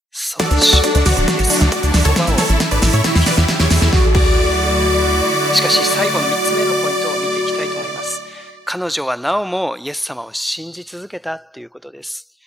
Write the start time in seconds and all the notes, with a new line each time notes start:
0.40 D3 F#3 A3 E4 F#4 A4 D5, kick, snare, closed hi-hat, riser, shaker
0.51 D2 D4, closed hi-hat, shaker
0.62 D4, kick, open hi-hat, shaker
0.73 D2 F#4 D5, closed hi-hat, shaker
0.84 D4, kick, closed hi-hat, shaker
0.95 D2 D4, closed hi-hat, shaker
1.06 D2 F#4 D5, snare, open hi-hat, shaker
1.17 D1 D4, closed hi-hat, shaker
1.28 D4, kick, snare, closed hi-hat, shaker
1.39 A1, closed hi-hat, shaker
1.50 D4, open hi-hat, shaker
1.61 D2 D4, snare, closed hi-hat, shaker
1.72 F#4 D5, kick, closed hi-hat, shaker
1.83 D2 D4, closed hi-hat, shaker
1.94 D2 D4, snare, open hi-hat, shaker
2.05 D2 A4 C#5, closed hi-hat, shaker
2.16 C#3 E3 E4 A4, kick, snare, closed hi-hat, shaker
2.27 A1 E4, closed hi-hat, shaker
2.38 A4 C#5, snare, open hi-hat, shaker
2.49 A1 E4, closed hi-hat, shaker
2.60 E4, kick, snare, closed hi-hat, shaker
2.71 A1 B4 D5, closed hi-hat, shaker
2.82 A1 E4, kick, snare, open hi-hat, shaker
2.93 A2 E4 C#5, closed hi-hat, shaker
3.04 B2 G3 E4 G4, kick, snare, closed hi-hat, shaker
3.15 E2 E4, snare, open hi-hat, shaker
3.26 B4 D5, snare, open hi-hat, shaker
3.37 E2 E4, snare, closed hi-hat, shaker
3.48 E4, kick, snare, closed hi-hat, shaker
3.60 E2 E4 C#5, snare, closed hi-hat, shaker
3.71 E2 E4, snare, open hi-hat, shaker
3.82 E2 E4, snare, closed hi-hat, shaker
3.93 D2 D3 F#3 A3 E4 F#4 D5, kick, snare
4.15 D2 F#4 D5, kick, crash